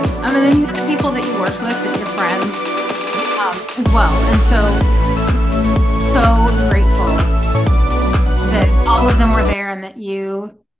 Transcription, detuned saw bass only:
\new Staff \with { instrumentName = "Detuned saw bass" } { \clef bass \time 4/4 \key a \major \tempo 4 = 126 b,,8 b,,8. b,,8. b,,8 b,,8. b,,8. | b,,8 b,,8 b,,8 b,,8 b,,8 b,,8 r4 | a,,8 a,,8. a,,8. a,,8. a,,4 a,,16 | a,,8 a,,8. a,,8. a,,8. a,,4 a,16 |
b,,8 b,,8. b,,8. b,,8. b,,4 b,,16 | }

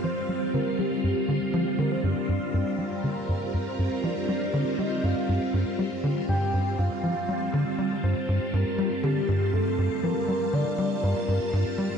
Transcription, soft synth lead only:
\new Staff \with { instrumentName = "Soft synth lead" } { \time 4/4 \key g \minor \tempo 4 = 120 c''4 bes'8 g'4. r8 bes'16 c''16 | d''4 d''8. c''16 bes'4 c''4 | d''4. ees''8 f''4. r8 | r8 g''4 f''8 f''4 r4 |
c''4 bes'4 g'4 a'4 | bes'4 d''4 bes'4. r8 | }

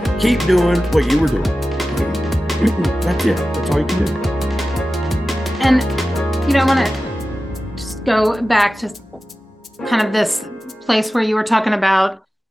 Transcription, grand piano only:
\new Staff \with { instrumentName = "Grand piano" } { \time 4/4 \key bes \minor \tempo 4 = 172 <bes ees' ges' aes' c''>4. <bes ees' ges' aes' c''>2~ <bes ees' ges' aes' c''>8 | <bes ees' f' aes' des''>4. <bes ees' f' aes' des''>2~ <bes ees' f' aes' des''>8 | <bes ees' f' aes' des''>4. <bes ees' f' aes' des''>2~ <bes ees' f' aes' des''>8 | <bes ees' f' aes' des''>4. <bes ees' f' aes' des''>2~ <bes ees' f' aes' des''>8 |
<bes ees' f' aes' des''>4. <bes ees' f' aes' des''>4.~ <bes ees' f' aes' des''>16 <bes ees' f' aes' des''>8. | <bes des' f' aes' c''>1~ | <bes des' f' aes' c''>1 | <bes des' f' aes' c''>1 | }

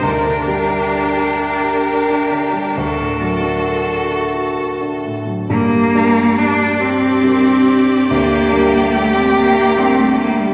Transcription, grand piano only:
\new Staff \with { instrumentName = "Grand piano" } { \time 12/8 \key g \minor \tempo 4. = 45 d,16 d16 g16 d'16 bes'16 g'16 bes'16 g'16 bes'16 d'16 d16 g16 d,16 a,16 fis16 d'16 a'16 fis'16 a'16 fis'16 a'16 d'16 a,16 fis16 | g,8 <g d' bes'>4. <g d' bes'>4 d,8 <g d' bes'>4. <g d' bes'>4 | }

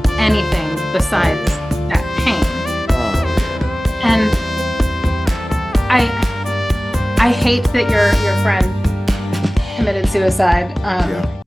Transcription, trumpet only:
\new Staff \with { instrumentName = "Trumpet" } { \time 4/4 \key g \dorian \tempo 4 = 126 d''8 c''4 c''8 d''4. r8 | c''4. d''8 e''8. c''8. c''8~ | c''2. a'8 a'8 | g'8 bes'4 d''4 c''4 r8 |
bes'2. r4 | r1 | }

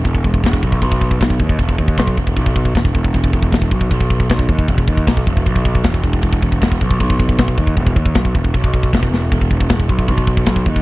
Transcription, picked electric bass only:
\new Staff \with { instrumentName = "Picked electric bass" } { \clef bass \time 4/4 \key c \lydian \tempo 4 = 155 e,,8 e,,8 e,,8 b,,8 b,,4 b,,8 dis,8 | e,,8 dis,8 b,,8 e,,8 b,,4 e,,8 e,,8 | e,,8 e,,8 e,,8 b,,8 b,,4 b,,8 dis,8 | e,,8 dis,8 b,,8 e,,8 b,,4 e,,8 e,,8 |
e,,8 e,,8 e,,8 b,,8 b,,4 b,,8 dis,8 | e,,8 dis,8 b,,8 e,,8 b,,4 e,,8 e,,8 | e,,8 e,,8 e,,8 b,,8 b,,4 b,,8 dis,8 | }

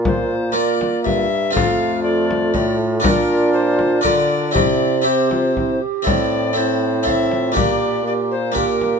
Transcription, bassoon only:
\new Staff \with { instrumentName = "Bassoon" } { \clef bass \time 3/4 \key bes \lydian \tempo 4 = 120 bes,4. r8 g,4 | f,2 a,4 | bes,2 d4 | c2~ c8 r8 |
a,2. | bes,2. | }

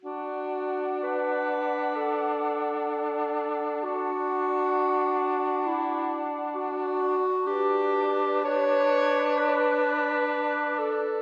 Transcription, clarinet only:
\new Staff \with { instrumentName = "Clarinet" } { \time 4/4 \key d \major \tempo 4 = 64 fis'4 b'4 a'2 | fis'2 e'8 r8 fis'4 | g'4 cis''4 b'4. a'8 | }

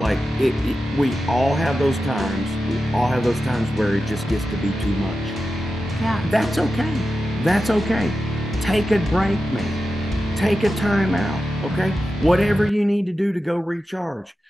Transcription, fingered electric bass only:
\new Staff \with { instrumentName = "Fingered electric bass" } { \clef bass \time 4/4 \key c \mixolydian \tempo 4 = 57 d,,4 f,,4 d,,4 d,,4 | d,,4 f,,4 d,,4 d,,4 | d,,4 f,,4 d,,4 d,,4 | }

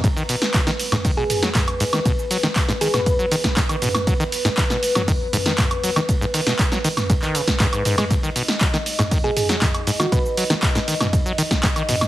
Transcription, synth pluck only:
\new Staff \with { instrumentName = "Synth pluck" } { \time 4/4 \key gis \minor \tempo 4 = 119 r2 r16 gis'16 gis'16 r4 r16 | r4. gis'16 b'16 b'16 r4. r16 | r1 | r1 |
r2 r16 gis'16 gis'16 r4 fis'16 | b'8. r2. r16 | }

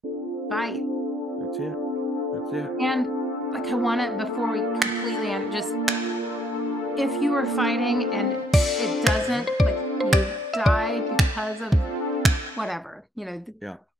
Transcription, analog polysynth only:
\new Staff \with { instrumentName = "Analog polysynth" } { \time 4/4 \key d \minor \tempo 4 = 113 <c' d' f' a'>1~ | <c' d' f' a'>1 | <bes d' f' a'>1~ | <bes d' f' a'>2.~ <bes d' f' a'>8 r8 |
<c' d' f' a'>4 r4 <c' d' f' a'>4 r4 | <c' d' f' a'>4 r4 <c' d' f' a'>4 r4 | }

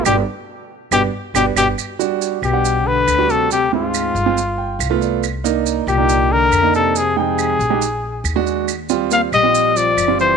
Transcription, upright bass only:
\new Staff \with { instrumentName = "Upright bass" } { \clef bass \time 4/4 \key c \lydian \tempo 4 = 139 g,,8 r4. g,,8 r8 g,,8 g,,8 | r4. b,,4. d,4~ | d,4. g,,4. c,4~ | c,4. c,4. f,4~ |
f,4. bes,,4. ees,4~ | ees,4. bes,,4. fis,,4 | }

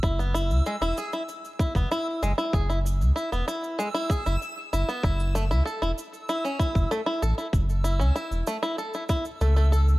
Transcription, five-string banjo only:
\new Staff \with { instrumentName = "Five-string banjo" } { \time 4/4 \key e \mixolydian \tempo 4 = 96 e'16 b16 e'8 gis16 e'16 gis'16 e'16 r8 e'16 b16 e'8 gis16 e'16 | gis'16 e'16 r8 e'16 b16 e'8 gis16 e'16 gis'16 e'16 r8 e'16 b16 | e'8 a16 e'16 a'16 e'16 r8 e'16 cis'16 e'8 a16 e'16 a'16 e'16 | r8 e'16 cis'16 e'8 a16 e'16 a'16 e'16 e'16 r16 a16 a16 a'16 r16 | }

